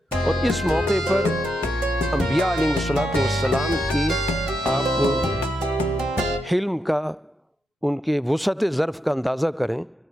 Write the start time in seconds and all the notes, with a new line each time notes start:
0.11 F1 C3 F3 G#3 C4 F4 G#4, high bongo, high conga, maracas
0.31 high conga
0.50 F4 C5, high bongo, high conga, maracas
0.68 C2 F3 G#3 C4 F4 G#4, high bongo, high conga, maracas
0.77 F1
0.87 F5, muted steel-string acoustic guitar stroke, high bongo, high conga, maracas
1.06 F3 G#3 C4 F4 C5, high bongo, high conga, maracas
1.25 F3 G#3 C4 F4 C#5, high bongo, low bongo, high conga, maracas
1.44 A#4 C5, high bongo, high conga, maracas
1.62 A#1 F3 A#3 C#4 F4 C#5, high bongo, high conga, maracas
1.82 C#5, high bongo, high conga, maracas
2.01 C5, high bongo, high conga, maracas
2.19 F2 A#3 C#4 F4 A#4, high conga, maracas
2.29 A#1
2.39 F4, muted steel-string acoustic guitar stroke, high bongo, high conga, maracas
2.57 A#3 C#4 F4 A#4, high bongo, high conga
2.76 F3 A#3 C#4 F4, high bongo, low bongo, high conga, maracas
2.95 C#4, high bongo, high conga, maracas
3.14 G1 G3 A#3 C#4 G4 A#4, high bongo, high conga, maracas
3.33 high conga, maracas
3.46 E5
3.52 G4 C#5, high bongo, high conga, maracas
3.71 C#2 A#3 C#4 G4 A#4, high bongo, high conga, maracas
3.80 G1
3.90 G5, muted steel-string acoustic guitar stroke, high bongo, high conga, maracas
4.09 A#3 C#4 G4 C#5 F5, high bongo, high conga
4.28 G3 A#3 C#4 G4, high bongo, low bongo, high conga, maracas
4.47 G4 E5, high bongo, high conga, maracas
4.66 C2 C3 E3 G3 C4 E4, high bongo, high conga, maracas
4.85 C5, high bongo, high conga
5.04 high bongo, high conga, maracas
5.22 G2 E3 G3 C4 E4 G4, high conga, maracas
5.32 C2
5.42 E4, muted steel-string acoustic guitar stroke, high bongo, high conga, maracas
5.61 E3 G3 C4 E4 G4, high bongo, high conga, maracas
5.80 E3 G3 C4 E4, high bongo, low bongo, high conga, maracas
5.99 C4, high bongo, maracas
6.17 F1 F2 C3 F3 G#3 C4 F4 C5 F5, low bongo, low conga, maracas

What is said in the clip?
اور اس موقع پر انبیاء علیہ الصلاۃ والسلام کی آپ حلم کا، ان کے وسعت ظرف کا اندازہ کریں،